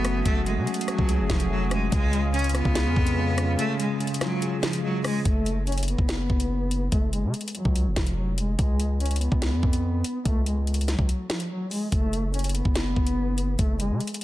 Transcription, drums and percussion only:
0.05 cross-stick loud
0.05 closed hi-hat medium
0.26 kick loud
0.26 closed hi-hat medium
0.46 closed hi-hat medium
0.67 closed hi-hat soft
0.74 closed hi-hat medium
0.81 closed hi-hat medium
0.88 cross-stick medium
0.88 closed hi-hat medium
0.98 kick medium
1.09 closed hi-hat medium
1.30 kick medium
1.30 snare loud
1.30 closed hi-hat medium
1.40 closed hi-hat medium
1.71 cross-stick loud
1.71 closed hi-hat medium
1.92 kick loud
1.92 closed hi-hat medium
2.13 closed hi-hat medium
2.34 closed hi-hat medium
2.39 closed hi-hat medium
2.44 closed hi-hat medium
2.49 closed hi-hat medium
2.55 cross-stick medium
2.55 closed hi-hat medium
2.65 kick medium
2.75 snare loud
2.75 closed hi-hat medium
2.96 kick medium
3.07 closed hi-hat medium
3.38 cross-stick loud
3.38 closed hi-hat medium
3.59 closed hi-hat medium
3.80 closed hi-hat medium
4.00 closed hi-hat soft
4.07 closed hi-hat medium
4.14 closed hi-hat medium
4.21 cross-stick medium
4.21 snare medium
4.21 closed hi-hat medium
4.42 closed hi-hat medium
4.63 snare loud
4.63 closed hi-hat medium
4.73 closed hi-hat medium
5.04 cross-stick loud
5.04 open hi-hat medium
5.25 kick loud
5.25 closed hi-hat medium
5.46 closed hi-hat medium
5.67 closed hi-hat soft
5.72 closed hi-hat medium
5.78 closed hi-hat medium
5.83 closed hi-hat medium
5.88 closed hi-hat medium
5.99 kick medium
6.09 snare loud
6.09 closed hi-hat medium
6.30 kick medium
6.40 closed hi-hat medium
6.71 closed hi-hat medium
6.92 kick loud
6.92 closed hi-hat medium
7.13 closed hi-hat medium
7.34 closed hi-hat soft
7.41 closed hi-hat medium
7.48 closed hi-hat medium
7.55 closed hi-hat medium
7.65 kick medium
7.76 closed hi-hat medium
7.96 kick medium
7.96 snare loud
7.96 closed hi-hat medium
8.07 closed hi-hat medium
8.38 closed hi-hat medium
8.59 kick loud
8.59 closed hi-hat medium
8.80 closed hi-hat medium
9.00 closed hi-hat soft
9.06 closed hi-hat medium
9.11 closed hi-hat medium
9.16 closed hi-hat medium
9.21 closed hi-hat medium
9.32 kick medium
9.42 snare loud
9.42 closed hi-hat medium
9.63 kick medium
9.73 closed hi-hat medium
10.04 closed hi-hat medium
10.25 kick loud
10.25 closed hi-hat medium
10.46 closed hi-hat medium
10.67 closed hi-hat soft
10.74 closed hi-hat medium
10.81 closed hi-hat medium
10.88 snare medium
10.88 closed hi-hat medium
10.99 kick medium
11.09 closed hi-hat medium
11.30 snare loud
11.30 closed hi-hat medium
11.40 closed hi-hat medium
11.71 open hi-hat medium
11.92 kick loud
11.92 closed hi-hat medium
12.13 closed hi-hat medium
12.34 closed hi-hat soft
12.39 closed hi-hat medium
12.44 closed hi-hat medium
12.49 closed hi-hat medium
12.55 closed hi-hat medium
12.65 kick medium
12.75 snare loud
12.75 closed hi-hat medium
12.96 kick medium
13.07 closed hi-hat medium
13.38 closed hi-hat medium
13.59 kick loud
13.59 closed hi-hat medium
13.80 closed hi-hat medium
14.00 closed hi-hat soft
14.07 closed hi-hat medium
14.14 closed hi-hat medium

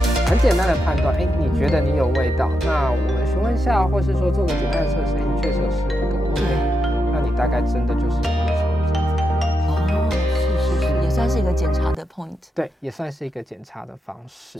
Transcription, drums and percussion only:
0.04 open hi-hat loud
0.16 closed hi-hat soft
0.27 kick loud
0.27 clap loud
0.27 closed hi-hat loud
0.39 closed hi-hat soft
0.51 cross-stick medium
0.51 open hi-hat medium
0.63 closed hi-hat soft

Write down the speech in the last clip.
很简单的判断。哎，你觉得你有味道，嗯、那我们询问一下，或是说做个简单的测试，哎，你确实有湿耳垢，OK。那你大概真的就是有腋臭症这个问题。哦，是是是，也算是一个检查的 point，对，也算是一个检查的方式。